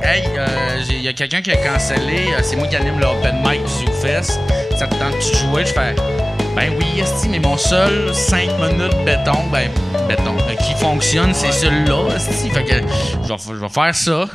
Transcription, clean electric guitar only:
\new Staff \with { instrumentName = "Clean electric guitar" } { \time 7/8 \key fis \minor \tempo 4 = 143 cis''8 a'16 cis''8 b'16 cis''16 a'8 r4 r16 | cis''16 a'16 e''8 a'8 cis''16 b'16 a'8 d''16 cis''16 gis'8 | cis''16 a'16 e''8 a'8 cis''16 b'16 a'8 d''16 cis''16 gis'8 | cis''16 a'16 e''8 gis'8 b'16 a'16 gis'8 cis''16 b'16 gis'8 |
cis''16 a'16 e''8 gis'8 b'16 a'16 gis'8 cis''16 b'16 gis'8 | cis''16 a'16 e''8 a'8 cis''16 b'16 a'8 d''16 cis''16 gis'8 | cis''16 a'16 e''8 a'8 cis''16 b'16 a'8 d''16 cis''16 gis'8 | cis''16 a'16 e''8 gis'8 b'16 a'16 gis'8 cis''16 b'16 gis'8 |
cis''16 a'16 e''8 gis'8 b'16 a'16 gis'8 cis''16 b'16 gis'8 | }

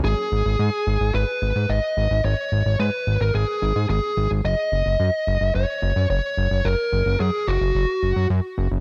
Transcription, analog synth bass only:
\new Staff \with { instrumentName = "Analog synth bass" } { \clef bass \time 4/4 \key gis \minor \tempo 4 = 109 gis,,16 r16 gis,,16 gis,,16 gis,16 r16 gis,,16 gis,,16 gis,,16 r16 gis,,16 gis,16 gis,,16 r16 gis,,16 gis,,16 | gis,,16 r16 gis,,16 gis,,16 gis,16 r16 gis,,16 gis,,16 gis,,16 r16 gis,,16 gis,16 gis,,16 r16 gis,,16 gis,,16 | fis,,16 r16 fis,,16 fis,,16 fis,16 r16 fis,,16 fis,,16 fis,,16 r16 fis,,16 fis,16 fis,,16 r16 fis,,16 fis,,16 | fis,,16 r16 fis,,16 fis,,16 fis,16 r16 fis,,16 fis,,16 fis,,16 r16 fis,,16 fis,16 fis,16 r16 fis,,16 fis,,16 | }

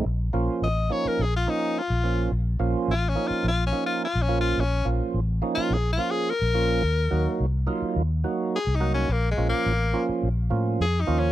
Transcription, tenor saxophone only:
\new Staff \with { instrumentName = "Tenor saxophone" } { \time 4/4 \key bes \minor \tempo 4 = 106 r4 ees''8 des''16 bes'16 aes'16 f'16 ees'8 f'4 | r4 \tuplet 3/2 { f'8 des'8 f'8 f'8 des'8 f'8 f'8 des'8 f'8 } | des'8 r8 \tuplet 3/2 { r4 f'8 aes'8 f'8 aes'8 } bes'4~ | bes'4 r2 \tuplet 3/2 { aes'8 ees'8 des'8 } |
\tuplet 3/2 { bes8 aes8 bes8~ } bes8. r4 r16 \tuplet 3/2 { aes'8 ees'8 des'8 } | }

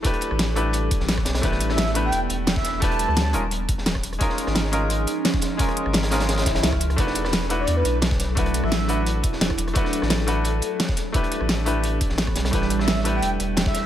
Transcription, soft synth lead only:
\new Staff \with { instrumentName = "Soft synth lead" } { \time 4/4 \key a \mixolydian \tempo 4 = 173 r1 | r8. e''8 r8 g''8 r4 e''8. | a''4. r2 r8 | r1 |
r1 | r8. b'8 r8 d''8 b'8 r4 r16 | r8. e''4 r2 r16 | r1 |
r1 | r8. e''8 r8 g''8 r4 e''8. | }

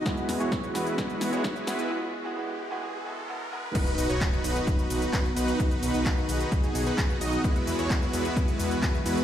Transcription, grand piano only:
\new Staff \with { instrumentName = "Grand piano" } { \time 4/4 \key b \major \tempo 4 = 130 <gis b e' fis'>8. <gis b e' fis'>16 r8 <gis b e' fis'>16 r16 <gis b e' fis'>8. <gis b e' fis'>16 r8 <gis b e' fis'>16 r16 | <gis b e' fis'>8. <gis b e' fis'>16 <gis b e' fis'>8. <gis b e' fis'>16 <gis b e' fis'>8 <gis b e' fis'>8 <gis b e' fis'>8 <gis b e' fis'>8 | r1 | r1 |
r1 | }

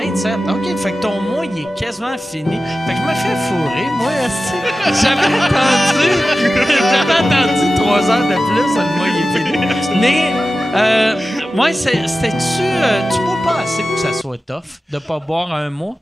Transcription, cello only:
\new Staff \with { instrumentName = "Cello" } { \clef bass \time 3/4 \key e \dorian \tempo 4 = 76 g4 fis4 r4 | b,16 e16 fis16 g16 fis16 e16 b,16 e16 fis16 g16 fis16 e16 | b,16 d16 g16 b16 g16 d16 b,16 d16 g16 b16 g16 d16 | a,16 d16 fis16 a16 fis16 d16 a,16 d16 fis16 a16 fis16 d16 |
b,16 d16 fis16 b16 fis16 d16 b,16 d16 fis16 b16 fis16 d16 | e4 g8 fis8 e4 | }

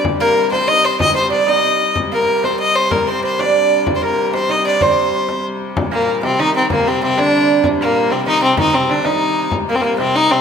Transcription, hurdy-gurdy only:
\new Staff \with { instrumentName = "Hurdy-gurdy" } { \clef bass \time 6/8 \key c \minor \tempo 4. = 127 <c g>2.~ | <c g>2. | <c g>2.~ | <c g>2.~ |
<c g>2.~ | <c g>2. | <c g>2.~ | <c g>2.~ |
<c g>2.~ | <c g>2. | <c g>2. | }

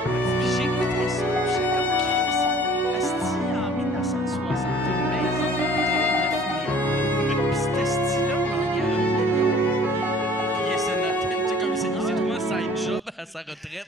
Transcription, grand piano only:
\new Staff \with { instrumentName = "Grand piano" } { \time 12/8 \key fis \minor \tempo 4. = 56 b,,16 fis,16 b16 d'16 fis'16 b'16 d''16 fis''16 d''16 fis''16 d''16 fis''16 d''16 fis''16 d''16 b'16 d'16 fis,16 b16 fis,16 b16 fis,16 b16 fis,16 | c,16 c16 ges16 ees'16 ges'16 ees'16 ees''16 ges''16 ees''16 ges''16 ees''16 ges''16 cis,16 gis,16 gis16 cis'16 eis'16 gis'16 cis''16 eis''16 cis''16 eis''16 cis''16 eis''16 | a,16 fis16 a16 cis'16 fis'16 a'16 cis''16 fis''16 cis''16 fis''16 cis''16 fis''16 cis''16 fis''16 cis''16 a'16 cis'16 fis16 a16 fis16 a16 fis16 a16 fis16 | }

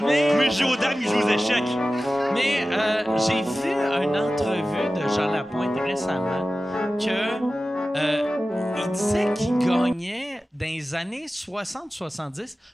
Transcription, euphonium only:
\new Staff \with { instrumentName = "Euphonium" } { \clef bass \time 2/4 \key fis \minor \tempo 4 = 121 d8. a,16 fis,8 fis,8 | gis,8. a,16 b,4 | cis8. gis,16 eis,8 gis,8 | a,8. b,16 cis4 |
d8. a,16 gis,8 fis,8 | gis,8. r16 b,8 cis8 | fis,4. gis8 | a8. b16 cis'4 |
d'8. a16 fis8 fis8 | gis8. a16 b4 | }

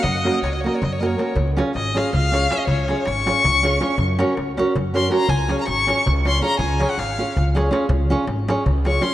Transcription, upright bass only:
\new Staff \with { instrumentName = "Upright bass" } { \clef bass \time 7/8 \key des \major \tempo 4 = 161 ges,4 des,4 ges,4. | des,4 aes,,4 des,4. | des,4 aes,,4 des,4. | ges,4 des,4 ges,4. |
des,4 aes,,4 des,4. | des,4 aes,,4 des,4. | des,4 aes,,4 des,4. | }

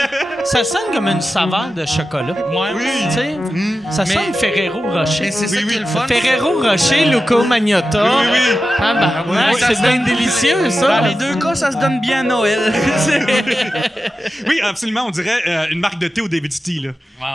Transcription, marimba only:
\new Staff \with { instrumentName = "Marimba" } { \time 6/4 \key fis \major \tempo 4 = 182 r4 cis''8 ais'8 r8 cis''8 eis''8 r2 fis''8 | r4 cis''8 ais'8 r8 cis''8 eis''8 r2 fis''8 | r4 b'8 gis'8 r8 b'8 dis''8 r2 eis''8 | r4 b'8 gis'8 r8 b'8 dis''8 r2 eis''8 |
r4 cis''8 ais'8 r8 cis''8 eis''8 r2 fis''8 | r4 cis''8 ais'8 r8 cis''8 eis''8 r2 fis''8 | r4 b'8 gis'8 r8 b'8 dis''8 r2 eis''8 | }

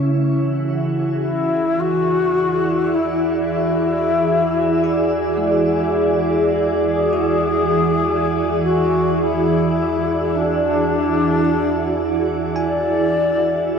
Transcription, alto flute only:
\new Staff \with { instrumentName = "Alto flute" } { \time 3/4 \key e \mixolydian \tempo 4 = 52 r4 e'8 fis'4 e'8 | e'2 r4 | gis'4. fis'8 e'4 | d'4.~ d'16 r16 d''4 | }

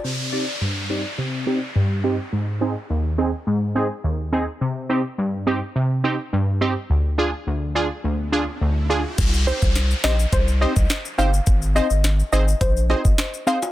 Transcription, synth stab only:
\new Staff \with { instrumentName = "Synth stab" } { \time 4/4 \key c \minor \tempo 4 = 105 << { r8 <c' ees' g'>8 r8 <c' ees' g'>8 r8 <c' ees' g'>8 r8 <c' ees' g'>8 | r8 <c' ees' aes'>8 r8 <c' ees' aes'>8 r8 <c' ees' aes'>8 r8 <c' ees' aes'>8 | r8 <c' ees' g'>8 r8 <c' ees' g'>8 r8 <c' ees' g'>8 r8 <c' ees' g'>8 | r8 <d' f' aes'>8 r8 <d' f' aes'>8 r8 <d' f' aes'>8 r8 <d' f' aes'>8 |
r8 <c' ees' g' c''>8 r8 <c' ees' g' c''>8 r8 <c' ees' g' c''>8 r8 <c' ees' g' c''>8 | r8 <c' ees' aes' c''>8 r8 <c' ees' aes' c''>8 r8 <c' ees' aes' c''>8 r8 <c' ees' aes' c''>8 | } \\ { c4 g,4 c4 g,4 | aes,4 ees,4 aes,4 ees,4 | c4 g,4 c4 g,4 | d,4 d,4 d,4 d,4 |
r1 | r1 | } >> }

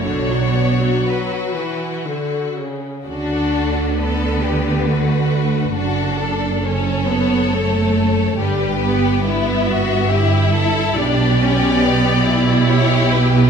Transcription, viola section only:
\new Staff \with { instrumentName = "Viola section" } { \time 3/4 \key b \minor \tempo 4 = 69 << { d'4 fis8 e8 d8 cis8 | \key d \major r2. | r2. | r2. |
r2. | } \\ { d16 fis16 b16 fis16 r2 | d'4 b4 a4 | d'4 cis'8 b8 a4 | g8 b8 b4 e'4 |
d'8 cis'8 b8 e'4. | } >> }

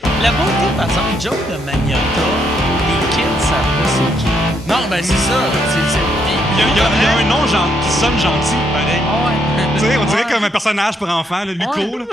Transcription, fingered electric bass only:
\new Staff \with { instrumentName = "Fingered electric bass" } { \clef bass \time 4/4 \key c \lydian \tempo 4 = 142 d,,8 d,8 c,8 d,,8 a,,8 r4. | d,,8 d,,4. f,,8 g,,8 d,,4 | d,,8 d,8 c,8 d,,8 a,,8 r4. | c,4 d,4 d,,4 g,,8 d,,8 |
d,,1~ | d,,1 | }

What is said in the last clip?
La beauté, par exemple, joke de Magnotta, les kids savent pas c'est qui. Non, ben c'est ça. C'est, c'est, puis, Puis il y, a- pour il y a- de il y a vrai, un nom gen- qui sonne gentil, pareil. Ah ouais. Tu sais, on dirait comme un personnage pour enfants, là, Luco, là.